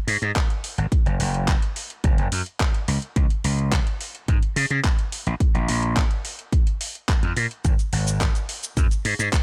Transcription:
0.07 G#2, open hi-hat
0.22 G#2, closed hi-hat
0.36 kick, clap, closed hi-hat
0.50 closed hi-hat
0.64 open hi-hat
0.78 G#1, closed hi-hat
0.92 muted slap bass stroke, kick, closed hi-hat
1.06 F#1, closed hi-hat
1.19 F#1, open hi-hat
1.34 closed hi-hat
1.48 kick, clap, closed hi-hat
1.62 closed hi-hat
1.76 open hi-hat
1.90 closed hi-hat
2.04 F#1, kick, closed hi-hat
2.18 F#1, closed hi-hat
2.32 F#2, open hi-hat
2.46 closed hi-hat
2.60 kick, clap, closed hi-hat
2.74 closed hi-hat
2.88 C#2, open hi-hat
3.02 closed hi-hat
3.16 C#2, kick, closed hi-hat
3.30 closed hi-hat
3.44 C#2, open hi-hat
3.59 closed hi-hat
3.72 kick, clap, closed hi-hat
3.87 closed hi-hat
4.01 open hi-hat
4.15 closed hi-hat
4.28 G#2, kick, closed hi-hat
4.43 closed hi-hat
4.56 C#3, open hi-hat
4.70 C#3, closed hi-hat
4.84 kick, clap, closed hi-hat
4.99 closed hi-hat
5.12 open hi-hat
5.27 A#1, closed hi-hat
5.40 muted slap bass stroke, kick, closed hi-hat
5.54 A#1, closed hi-hat
5.68 A#1, open hi-hat
5.83 closed hi-hat
5.96 kick, clap, closed hi-hat
6.11 closed hi-hat
6.25 open hi-hat
6.39 closed hi-hat
6.52 kick, closed hi-hat
6.67 closed hi-hat
6.81 open hi-hat
6.95 closed hi-hat
7.09 kick, clap, closed hi-hat
7.23 F2, closed hi-hat
7.37 A#2, open hi-hat
7.51 closed hi-hat
7.65 G#1, kick, closed hi-hat, shaker
7.79 closed hi-hat, shaker
7.93 G#1, open hi-hat
8.07 closed hi-hat, shaker
8.21 kick, clap, closed hi-hat, shaker
8.35 closed hi-hat, shaker
8.49 open hi-hat
8.63 closed hi-hat, shaker
8.77 F#2, kick, closed hi-hat, shaker
8.91 closed hi-hat, shaker
9.05 G#2, open hi-hat
9.19 G#2, closed hi-hat, shaker
9.33 kick, clap, closed hi-hat, shaker

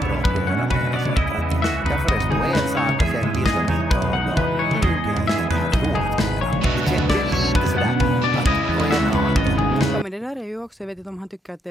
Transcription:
Already playing: D3 E4
0.00 B1 B3 C#5, floor tom
0.13 C#4
0.24 F#2 B3 B4, kick
0.36 floor tom
0.47 F#2 C#4 F#5
0.59 B2
0.70 F#4 B4, kick, floor tom, mid tom
0.93 B3 D5
1.05 C#4, mid tom
1.16 C#2 C#3 E4 D#5, kick, floor tom
1.37 E2 B3
1.51 floor tom
1.62 E3 F#4 E5, snare
1.72 C#2
1.84 C#2 D#4 B4, floor tom
2.08 G#1 B3 D#5, kick
2.20 floor tom
2.30 G#2 D#4 G#4, mid tom
2.42 C#3
2.53 F#4 B4, snare, floor tom, mid tom
2.75 D#4 C#5
2.89 mid tom
2.99 E2 G#4 E5, kick, floor tom
3.22 G#2 G#3, mid tom
3.35 floor tom
3.45 E3 G#4 D#5, kick, snare
3.57 E2
3.68 E2 D#4 C#5, floor tom
3.91 B1 G#3 B4, kick
4.02 floor tom
4.13 B2 D#4 F#5
4.26 E3
4.37 B4, kick, floor tom, mid tom
4.59 D#4 C#5
4.71 mid tom
4.82 E2 G#4 D#5, kick, floor tom
5.05 G#2 G#3
5.17 floor tom
5.27 E3 G#4 E5, snare
5.41 E2
5.50 E2 D#4 B4, floor tom
5.72 B1 G#3 D#5, kick
5.85 floor tom
5.95 F#1 B2 D#4 G#4, mid tom
6.18 G#1 G#2 B4, snare, floor tom, mid tom
6.41 A#1 A#2 C#5
6.53 mid tom
6.62 B1 B2 F#3 B3 F#4 E5, kick, floor tom
6.66 D4
6.87 D2 B3, mid tom
6.98 floor tom
7.09 D3 E4 D5, kick, snare
7.21 B1
7.31 B1 C#5, floor tom
7.55 F#2 B3 B4, kick
7.66 floor tom
7.76 F#2 B3 F#5
7.88 B2
8.00 A#2 B4, kick, floor tom, mid tom
8.22 B2 F#3 B3 D4 D5
8.34 mid tom
8.44 C#2 C#3 G#3 C#4 E4 D#5, kick, floor tom
8.68 E2 B3
8.80 floor tom
8.90 E3 F#4 E5, snare
9.02 C#2
9.13 C#2 B4, floor tom
9.36 G#1 B3 D#5, kick
9.47 floor tom
9.56 G#2 G#4, mid tom
9.70 C#3
9.80 C#3 B4, snare, floor tom, mid tom

